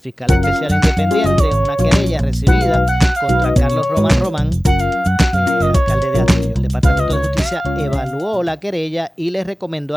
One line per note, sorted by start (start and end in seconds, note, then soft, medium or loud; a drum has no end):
0.29 0.51 F#1 loud
0.29 0.65 F#3 medium
0.29 0.65 C#4 medium
0.29 0.65 F4 medium
0.29 0.65 A#4 medium
0.29 0.35 F#5 loud
0.29 kick loud
0.29 closed hi-hat medium
0.29 shaker medium
0.43 0.56 F5 loud
0.43 closed hi-hat medium
0.43 shaker soft
0.56 closed hi-hat medium
0.69 0.81 F#2 loud
0.69 1.00 F#5 medium
0.69 closed hi-hat soft
0.69 shaker medium
0.83 muted fingered electric bass stroke soft
0.83 kick loud
0.83 snare loud
0.83 clap medium
0.83 closed hi-hat medium
0.83 shaker medium
0.97 1.08 F#2 loud
0.97 1.25 F5 loud
0.97 closed hi-hat soft
0.97 shaker medium
1.10 1.41 F#3 medium
1.10 1.41 C#4 medium
1.10 1.41 F4 medium
1.10 1.41 G#4 medium
1.10 closed hi-hat medium
1.10 shaker medium
1.24 1.35 F#1 medium
1.24 1.41 D#5 medium
1.24 closed hi-hat soft
1.24 shaker soft
1.38 2.21 C#5 medium
1.38 kick loud
1.38 closed hi-hat loud
1.38 shaker medium
1.51 1.63 G#1 medium
1.51 closed hi-hat medium
1.51 shaker soft
1.65 closed hi-hat medium
1.79 1.90 A#1 medium
1.79 2.09 F#3 medium
1.79 2.09 C#4 medium
1.79 2.09 F4 medium
1.79 2.09 C#5 medium
1.79 closed hi-hat medium
1.79 shaker medium
1.92 2.15 A#1 medium
1.92 kick loud
1.92 snare loud
1.92 clap loud
1.92 closed hi-hat loud
1.92 shaker medium
2.06 closed hi-hat medium
2.06 shaker medium
2.19 2.42 A#1 medium
2.19 closed hi-hat medium
2.33 closed hi-hat medium
2.33 shaker soft
2.47 2.69 B1 loud
2.47 2.83 G#3 medium
2.47 2.83 D#4 medium
2.47 2.83 F#4 medium
2.47 2.83 B4 medium
2.47 2.63 F#5 loud
2.47 kick loud
2.47 closed hi-hat medium
2.47 shaker medium
2.61 2.88 F5 loud
2.61 closed hi-hat medium
2.61 shaker medium
2.74 3.08 B1 loud
2.74 closed hi-hat medium
2.87 3.14 F#5 loud
2.87 closed hi-hat medium
2.87 shaker medium
3.01 kick loud
3.01 snare loud
3.01 clap medium
3.01 closed hi-hat medium
3.01 shaker medium
3.15 3.45 F5 medium
3.15 closed hi-hat soft
3.15 shaker soft
3.28 3.51 B1 medium
3.28 3.59 G#3 medium
3.28 3.59 D#4 medium
3.28 3.59 F#4 medium
3.28 3.59 B4 medium
3.28 closed hi-hat medium
3.28 shaker medium
3.42 3.57 D#5 medium
3.42 closed hi-hat soft
3.42 shaker soft
3.56 3.79 B2 loud
3.56 4.35 C#5 medium
3.56 kick loud
3.56 closed hi-hat medium
3.56 shaker medium
3.70 closed hi-hat soft
3.70 shaker medium
3.83 closed hi-hat medium
3.97 4.08 G#2 medium
3.97 4.27 G#3 medium
3.97 4.27 D#4 medium
3.97 4.27 F#4 medium
3.97 4.27 B4 medium
3.97 closed hi-hat soft
3.97 shaker medium
4.10 4.22 B2 loud
4.10 kick loud
4.10 snare loud
4.10 clap loud
4.10 closed hi-hat medium
4.10 shaker medium
4.24 closed hi-hat medium
4.24 shaker medium
4.38 4.49 B1 medium
4.38 closed hi-hat medium
4.51 4.63 F1 medium
4.51 closed hi-hat medium
4.51 shaker soft
4.65 4.88 F#1 loud
4.65 5.01 F#3 medium
4.65 5.01 C#4 medium
4.65 5.01 F4 medium
4.65 5.01 A#4 medium
4.65 4.81 F#5 loud
4.65 kick loud
4.65 closed hi-hat loud
4.65 shaker medium
4.79 5.08 F5 loud
4.79 closed hi-hat medium
4.79 shaker medium
4.92 closed hi-hat medium
5.05 5.17 F#2 loud
5.05 5.33 F#5 medium
5.05 closed hi-hat soft
5.05 shaker soft
5.19 muted fingered electric bass stroke soft
5.19 kick loud
5.19 snare loud
5.19 clap medium
5.19 closed hi-hat medium
5.19 shaker medium
5.33 5.44 F#2 medium
5.33 5.63 F5 medium
5.33 closed hi-hat soft
5.33 shaker soft
5.46 5.77 F#3 medium
5.46 5.77 C#4 medium
5.46 5.77 F4 medium
5.46 5.77 A#4 medium
5.46 closed hi-hat medium
5.46 shaker medium
5.60 5.72 F#1 medium
5.60 5.74 D#5 medium
5.60 closed hi-hat soft
5.60 shaker soft
5.74 6.52 C#5 medium
5.74 kick loud
5.74 closed hi-hat loud
5.74 shaker medium
5.87 5.99 G#1 medium
5.87 closed hi-hat medium
5.87 shaker medium
6.02 closed hi-hat medium
6.14 6.26 A#1 medium
6.14 6.45 F#3 medium
6.14 6.45 C#4 medium
6.14 6.45 F4 medium
6.14 6.45 A#4 medium
6.14 closed hi-hat soft
6.14 shaker medium
6.29 6.51 A#1 loud
6.29 kick loud
6.29 snare loud
6.29 clap loud
6.29 closed hi-hat medium
6.29 shaker medium
6.42 closed hi-hat medium
6.42 shaker medium
6.55 6.78 C2 medium
6.55 closed hi-hat medium
6.70 closed hi-hat medium
6.70 shaker soft
6.83 7.06 C#2 medium
6.83 7.19 G#3 medium
6.83 7.19 C#4 medium
6.83 7.19 F4 medium
6.83 7.20 B4 medium
6.83 7.00 F5 loud
6.83 kick loud
6.83 closed hi-hat medium
6.83 shaker medium
6.97 7.12 D#5 loud
6.97 closed hi-hat medium
6.97 shaker medium
7.10 7.44 C#2 medium
7.10 7.37 C#5 loud
7.10 closed hi-hat medium
7.10 shaker medium
7.23 closed hi-hat soft
7.23 shaker medium
7.38 7.83 F5 loud
7.38 kick loud
7.38 snare loud
7.38 clap medium
7.38 closed hi-hat medium
7.38 shaker medium
7.52 closed hi-hat soft
7.52 shaker soft
7.65 7.87 C#2 medium
7.65 7.95 G#3 medium
7.65 7.95 C#4 medium
7.65 7.95 F4 medium
7.65 7.96 C#5 medium
7.65 closed hi-hat medium
7.79 closed hi-hat soft
7.79 shaker soft
7.87 7.96 E5 medium
7.93 8.15 C#3 loud
7.93 8.75 F5 loud
7.93 kick loud
7.93 closed hi-hat loud
7.93 shaker medium
8.06 closed hi-hat medium
8.06 shaker soft
8.20 closed hi-hat medium
8.20 shaker soft
8.33 8.45 B2 medium
8.33 8.64 G#3 medium
8.33 8.64 C#4 medium
8.33 8.64 F4 medium
8.33 8.64 B4 medium
8.33 closed hi-hat medium
8.33 shaker medium
8.47 8.58 C#3 medium
8.47 kick loud
8.47 snare loud
8.47 clap loud
8.47 closed hi-hat loud
8.47 shaker medium
8.61 closed hi-hat medium
8.61 shaker medium
8.74 8.86 C#2 medium
8.74 open hi-hat medium
8.74 shaker medium
8.88 8.99 C2 medium
8.88 closed hi-hat medium
8.88 shaker soft